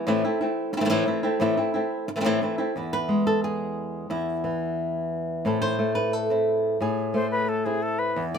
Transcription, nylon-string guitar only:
0.07 A2 E3 A3 C4 E4
0.24 A3 C4 E4
0.41 A3 C4 E4
0.73 muted nylon-string guitar stroke
0.77 E3 C4 E4
0.81 E3 A3 C4 E4
0.85 A3 C4 E4
0.90 A2 E3 A3 C4 E4
1.06 E3 A3 C4 E4
1.23 A3 C4 E4
1.40 A2 E3 A3 C4 E4
1.57 A3 C4 E4
1.74 A3 C4 E4
2.08 muted nylon-string guitar stroke
2.16 E3 A3 C4 E4
2.21 A2 E3 A3 C4 E4
2.26 E3 A3 C4 E4
2.42 E3 A3 C4 E4
2.58 A3 C4 E4
2.76 E2 B3 E4
2.93 B4
3.09 G#3
3.27 A4
3.44 G#4
4.10 E2 E4
4.44 E3
5.45 A2 C4 E4 A4
5.62 C5
5.79 A3
5.95 B4
6.13 A4
6.30 C4 E4
6.81 A2 G#4
7.14 A3
7.66 C4 E4
8.16 E2
8.34 D5

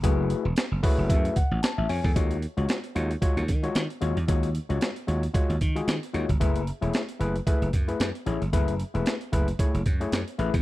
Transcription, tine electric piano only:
0.03 A3 E4 F#4 G#4 B4
0.83 A3 E4 F#4 G#4 B4 C#5
1.10 E5
1.36 F#5
1.63 A5
1.78 E5
1.89 C#5 G#5
2.04 A4
2.16 G#3 F4 F#4 C#5
2.57 G#3 F4 F#4 C#5
2.95 G#3 F4 F#4 C#5
3.22 G#3 F4 F#4 C#5
3.63 G#3 F4 F#4 C#5
4.01 G#3 F4 F#4 C#5
4.28 G#3 F4 F#4 C#5
4.69 G#3 F4 F#4 C#5
5.07 G#3 F4 F#4 C#5
5.34 G#3 F4 F#4 C#5
5.75 G#3 F4 F#4 G#4
6.13 G#3 F4 F#4 C#5
6.40 A3 E4 G#4 B4
6.81 A3 E4 G#4 C#5
7.20 A3 E4 G#4 B4
7.47 A3 E4 G#4 B4
7.88 A3 E4 G#4 B4
8.26 A3 E4 G#4 C#5
8.53 A3 E4 G#4 B4
8.94 A3 E4 G#4 B4
9.32 A3 E4 G#4 B4
9.59 A3 E4 G#4 C#5
10.00 A3 E4 G#4 C#5
10.39 A3 E4 G#4 B4

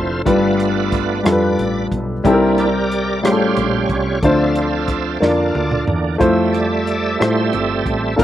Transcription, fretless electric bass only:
Already playing: F1
0.26 G1
1.25 F2
1.59 A1
1.92 B1
2.25 C2
3.25 A1
3.57 A#1
3.90 C2
4.23 D2
5.22 F2
5.56 D2
5.88 E2
6.21 F2
7.21 A2
7.54 G1
7.86 A1
8.19 A#1

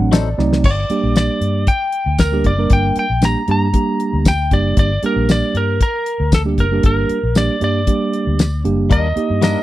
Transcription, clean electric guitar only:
0.12 F#3 C4 D#4 A4
8.90 G3 A#3 D4 A#4
9.42 G3 A#3 D4 A#4

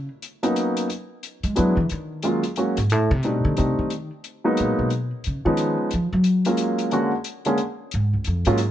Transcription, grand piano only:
0.43 F#3 A#3 B3 C#4 D#4
1.56 F#3 G#3 B3 D4 E4
2.23 F#3 G#3 A#3 C#4 F4
2.57 F#3 G#3 A#3 C#4 F#4
3.24 G3 A3 C4 D4 D#4
3.57 G3 A3 C4 D4 D#4
4.44 F#3 G#3 A#3 B3 D#4
5.45 F3 G#3 B3 C#4 D#4
6.46 F#3 G#3 A#3 C#4 F4
6.92 D3 G#3 A#3 C#4 F#4
7.46 D3 G#3 A#3 C#4 G#4
8.47 F#3 G#3 A#3 C#4 F4

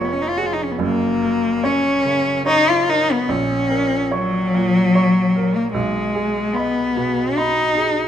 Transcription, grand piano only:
Already playing: F1 F2 F3 G#4 C#5 C#6
0.37 G#4
0.78 F#1 F#2
1.22 A#4
1.64 C#5 C#6
2.05 C#3
2.46 C#5 C#6
2.87 A#4
3.29 A#1
3.69 A#4
4.12 C#5 C#6
4.54 A#2
4.95 C#5 C#6
5.36 A#4
5.74 B1
6.15 G#4
6.55 D#5 B5
6.97 B2
7.37 D#5 B5
7.77 G#4

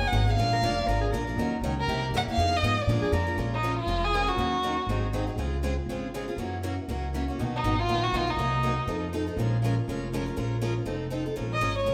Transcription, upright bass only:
Already playing: F#1
0.12 G#1
0.37 A#1
0.62 F1
0.87 G#1
1.13 A#1
1.36 D#2
1.61 C#2
1.88 C2
2.11 G2
2.27 muted upright bass stroke
2.37 F2
2.62 G#2
2.87 A#2
3.02 muted upright bass stroke
3.12 F2
3.37 A#1
3.87 F1
4.37 D#2
4.87 G#1
5.36 C#2
5.86 G#1
6.37 F#2
6.88 C#2
7.39 B1
7.63 G#1
7.88 A#1
8.12 B1
8.37 C2
8.87 F2
9.36 A#1
9.88 F1
10.37 A#1
10.86 F1
11.37 A#1
11.61 G#1
11.86 C2

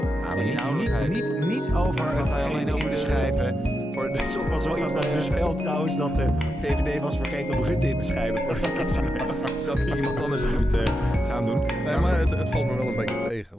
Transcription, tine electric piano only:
0.00 F#3 B3 C#4
0.05 D#4 A#4
1.96 F#3 B3 C#4 D#4 A#4
2.22 F#3 A#3 C#4
2.27 F4 G#4
4.18 F#3 A#3 C#4 F4 G#4
4.44 F#3 C#4 D#4
4.49 F4 A#4
6.66 F3 C4 C#4
6.70 D#4 G#4
8.62 F3 C4 C#4 D#4 G#4
8.89 F#3 B3 C#4
8.94 D#4 A#4
10.85 F#3 B3 C#4 D#4 A#4
11.11 F#3 A#3 C#4
11.16 F4 G#4
13.07 F#3 A#3 C#4 F4 G#4

